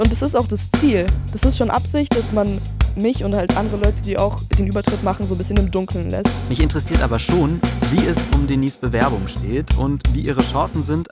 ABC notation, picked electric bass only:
X:1
M:4/4
L:1/16
Q:"Swing 16ths" 1/4=87
K:A#phr
V:1 name="Picked electric bass" clef=bass
F,,,2 F,,,2 F,,,2 F,,,2 F,,,2 E,,,2 F,,,2 G,,,2- | G,,,2 G,,,2 G,,,2 G,,,2 G,,,2 G,,,2 F,,,2 F,,,2- | F,,,2 F,,,2 F,,,2 F,,,2 C,,2 C,,2 B,,,2 A,,,2 | B,,,2 z B,,, B,,,2 B,,,2 B,,,2 _B,,,2 =B,,,2 =F,,,2 |]